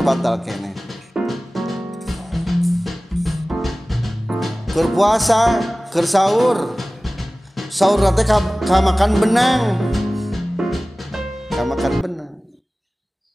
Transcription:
Already playing: F2
0.10 brush sweep, snare
0.49 snare
0.75 snare
0.89 brush sweep, snare
1.16 G#3 A#3 C4 C#4 F4
1.28 snare
1.55 F#3 G#3 A#3 C#4 F#4, snare
1.68 brush sweep, snare
2.08 F#3, snare
2.32 E3, snare
2.46 F3, brush sweep, snare
2.71 G#2
2.86 C#3, snare
3.11 F3
3.25 D#3, brush sweep, snare
3.50 C#3 F3 A3 C4 D#4 F4
3.64 C3, snare
3.89 A#2, snare
4.03 A2, brush sweep, snare
4.29 F3 A3 C4 D#4 F4
4.42 snare
4.67 C3, snare
4.81 C#3 G#3 A#3 C4 C#4 F4, brush sweep, snare
5.06 F2
5.20 G#2, snare
5.46 C3 G#3 A#3 C4 C#4 F4, snare
5.60 C#3, brush sweep, snare
5.99 snare
6.26 snare
6.38 F3 A3 C4 D#4 F4, brush sweep, snare
6.78 snare
7.04 C#3, snare
7.18 C3, brush sweep, snare
7.57 snare
7.82 G#3 A#3 C4 C#4 F4, snare
7.95 A#1 C#5, brush sweep, snare
8.35 D#2 D#5, snare, hi-hat pedal
8.61 G#3 C4 C#4 F4, snare
8.74 C#2 F5, brush sweep, snare
9.12 F2 G#3 A#3 C#4 F4, snare, hi-hat pedal
9.40 C#5, snare, ride
9.52 A#2, brush sweep
9.80 G#3 C4 C#4 F4
9.92 G#2, snare, hi-hat pedal
10.32 F2, brush sweep, snare
10.59 G#3 C4 C#4 F4
10.71 D#2, snare, hi-hat pedal
10.99 snare
11.11 C#2 C5, brush sweep, snare
11.50 C2 A#4, snare, hi-hat pedal
11.77 G#3 C4 C#4 F4, snare
11.90 A#1 G#4, brush sweep, snare

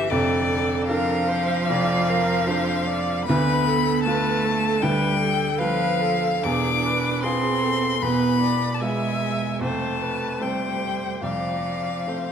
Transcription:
Already playing: G1 G2 E3 C#4 E4 G4 A4 E5
0.10 F1 F2 D3 A4 D5
0.87 F3 D4 F4 A4 A#4 F5
1.29 C5
1.69 F1 F2 D5
2.10 A#4
2.47 D4 F4 A4 C5
2.86 D5
3.26 D2 D3 B3 B4 B5
3.68 A4
4.04 A3 B3 F4 A4 B4 A5
4.45 A4
4.81 D2 D3 G3 B4 G5
5.21 A4
5.58 F3 B3 F4 A4 B4 F5
6.02 A4
6.44 E1 E2 D4 G#4 D6
6.86 B4
7.23 B3 C4 F4 G#4 C6
7.62 A4
8.01 E1 E2 B3 B4 B5
8.42 D5
8.74 A5
8.81 G#3 B3 F4 G#4 E5 G#5
9.61 F1 F2 A3 C5 A5
10.01 B4
10.40 G3 A3 C4 A4 C5 G5
11.22 F1 F2 F3 D5 F5
12.07 A3 C4 A4 C5

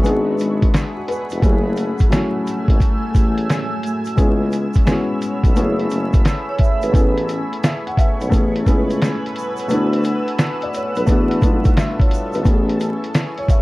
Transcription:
0.02 G#1 G#3 B3 D4, closed hi-hat, shaker
0.07 F#4 G#4
0.39 G#1, closed hi-hat, shaker
0.62 kick, closed hi-hat
0.74 snare, closed hi-hat, shaker
0.97 F#4
1.08 B4, closed hi-hat, shaker
1.30 F1 G#4, closed hi-hat, shaker
1.39 F#1 F#3 A3 C#4 G#5 E6, kick, closed hi-hat, shaker
1.44 E4 G4
1.52 G#4
1.76 closed hi-hat, shaker
1.98 kick, closed hi-hat, shaker
2.09 F#3 A3 C#4, snare, closed hi-hat, shaker
2.13 E4 F#4
2.47 closed hi-hat, shaker
2.68 G#1, kick, closed hi-hat
2.80 kick, closed hi-hat, shaker
3.15 A1, kick, closed hi-hat, shaker
3.38 closed hi-hat
3.50 snare, closed hi-hat, shaker
3.83 closed hi-hat, shaker
4.05 closed hi-hat, shaker
4.16 C#2 G#3 B3 C#4 C#5 E6, kick, closed hi-hat, shaker
4.20 E4 G#4
4.52 closed hi-hat, shaker
4.74 kick, closed hi-hat, shaker
4.85 G#3 B3 C#4, snare, closed hi-hat, shaker
4.89 E4 F#4
5.22 closed hi-hat, shaker
5.44 B1, kick, closed hi-hat, shaker
5.55 F#1 A3 B3 C#4 G#5 B5, closed hi-hat, shaker
5.59 E4 G#4
5.79 closed hi-hat
5.90 F#1, closed hi-hat, shaker
6.13 kick, closed hi-hat, shaker
6.25 snare, closed hi-hat, shaker
6.49 C#5
6.59 E5, kick, closed hi-hat
6.63 shaker
6.82 G#1 B4, closed hi-hat, shaker
6.92 A1 A3 B3 C#4 B4 G#5 C#6, kick, closed hi-hat, shaker
6.96 E4 G#4
7.18 closed hi-hat
7.29 closed hi-hat, shaker
7.53 closed hi-hat
7.64 E5, snare, closed hi-hat, shaker
7.87 F#5, closed hi-hat
7.97 E5, kick, closed hi-hat, shaker
8.21 B1 C#5, closed hi-hat, shaker
8.30 A1 A3 B3 C#4 F#5 G#5 E6, kick, shaker
8.34 E4 G#4, closed hi-hat
8.56 closed hi-hat
8.65 C#2 A3 B3 C#4, kick, closed hi-hat, shaker
8.69 E4 G#4
8.90 closed hi-hat, shaker
9.02 snare, closed hi-hat, shaker
9.26 closed hi-hat
9.36 closed hi-hat, shaker
9.57 closed hi-hat, shaker
9.68 D2 A3 B3 D4 F#5, closed hi-hat, shaker
9.72 E4 F#4
9.93 closed hi-hat
10.04 closed hi-hat, shaker
10.28 closed hi-hat
10.39 snare, closed hi-hat, shaker
10.62 D5, closed hi-hat
10.74 C#5, closed hi-hat, shaker
10.95 B1 B4, closed hi-hat, shaker
11.06 E2 A3 B3 D4 A4 E5 A5, kick, closed hi-hat, shaker
11.11 E4 F#4
11.31 closed hi-hat
11.41 B1 A3 B3 D4, kick, closed hi-hat, shaker
11.45 E4 F4
11.53 F#4
11.64 kick, closed hi-hat, shaker
11.77 E5, snare, closed hi-hat, shaker
12.00 C#5, kick, closed hi-hat
12.11 closed hi-hat, shaker
12.33 G#1 B4, closed hi-hat, shaker
12.43 A1 A3 B3 C#4 B4, kick, closed hi-hat, shaker
12.48 E4 G#4
12.69 closed hi-hat
12.80 closed hi-hat, shaker
13.04 closed hi-hat
13.14 snare, closed hi-hat, shaker
13.38 C#5, closed hi-hat
13.48 E5, kick, closed hi-hat, shaker

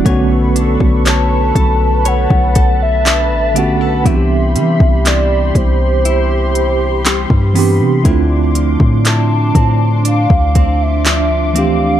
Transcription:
Already playing: D4 F#4
0.04 B1 D3 A3 B3 C#4 A4 B4 C#5 B5 C#6, kick, closed hi-hat
0.09 F#4
0.56 D4, closed hi-hat
0.80 B1, kick
1.06 C#5 A5, clap, closed hi-hat
1.55 B1 A4, kick, closed hi-hat
2.05 C#5 F#5 A5, closed hi-hat
2.30 B1, kick
2.55 A4, kick, closed hi-hat
2.83 E5
3.05 D4, clap, closed hi-hat
3.31 A1
3.54 D3 A3 B3 C#4 G4 F#5, closed hi-hat
3.59 F#4
3.68 B1
3.81 A4
4.04 C2 C3 E3 B3 C4 D4 E4 G4 E5 C6, kick, closed hi-hat
4.09 F#4
4.15 G4
4.56 E3 G3, closed hi-hat
4.80 C2, kick
5.05 E4 D5, clap, closed hi-hat
5.55 C2 C5, kick, closed hi-hat
6.05 E4, closed hi-hat
6.55 closed hi-hat
7.05 G3, clap, closed hi-hat
7.30 G2, kick
7.54 E3 B3 C4 D4, open hi-hat
7.59 G4
7.81 C3
8.04 D2 D3 A3 C4 D4 E4 D6, kick, closed hi-hat
8.09 F4
8.55 F3, closed hi-hat
8.80 A2, kick
9.05 E4 A5, clap, closed hi-hat
9.55 A2 C4, kick, closed hi-hat
10.05 D4 F5, closed hi-hat
10.30 D2, kick
10.55 C4, kick, closed hi-hat
10.83 E5
11.05 F3, clap, closed hi-hat
11.54 E3 A3 C4 D4, closed hi-hat
11.58 G4 F5

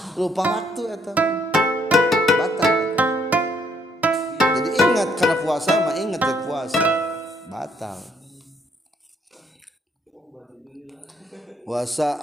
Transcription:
0.44 F4
1.17 E4
1.54 C4 A4
1.91 F4 B4
2.12 A4
2.28 B4
2.62 E4 A4
2.98 C4
3.32 F4
4.03 E4
4.40 C4 A4
4.79 F4 B4
5.23 B4
5.68 E4 E5
6.21 C4
6.74 E4 E5
6.80 B4
6.85 E5

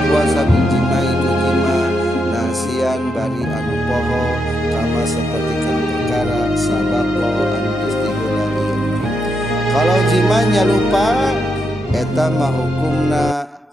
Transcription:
Already playing: D#2 A#2 A#3 D#4 G4 G#4 A#4 C#5 D#5 G5
0.00 G#3 A#3
0.24 A#3
0.47 F2 G#3 F4 C5 F5 G#5
0.71 C3
0.95 G#3
1.19 C4
1.43 G#4
1.67 C4
1.90 G#4
2.15 C4
2.39 C4 G#4 C5
2.64 C4
2.90 G#3
3.17 C3
3.41 D#2 A#3 D#4 G#4 D#5 G#5
3.67 A#2
3.92 G#3
4.15 D#4
4.39 A#4
4.63 G#4
4.85 A#4
5.09 G#4
5.31 G4 A#4 G5
5.54 D#4
5.78 G#3
6.01 A#2
6.23 G#1 G#2 G3 C4 F4 C5 F5
6.46 D#3
6.69 G3
6.92 D#4
7.15 C5
7.38 G4
7.61 C5
7.86 G4
8.08 C4 C5
8.32 D#4
8.56 G3
8.80 D#3
9.03 A#1 A#2 G#3 A#3 D#4 G#4 A#4 D#5 G#5
9.27 G#3
9.50 A#3
9.73 D#4
9.95 A#4
10.18 D#4
10.42 A#4
10.66 D#4 F4 F5
10.90 G1 G4 A#4 G5
11.15 D#4
11.39 A#3
11.64 G#3
11.88 F1 F2 G#3 C4 F4 C5 F5
12.14 C3
12.39 C4
12.64 F4
12.89 G#4
13.15 C5

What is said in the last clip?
puasa bil jima iku jima nasian bari anu poho kama sapertikeun perkara sabako anu geus diheula ieu mah. Kalau jimanya lupa eta mah hukumna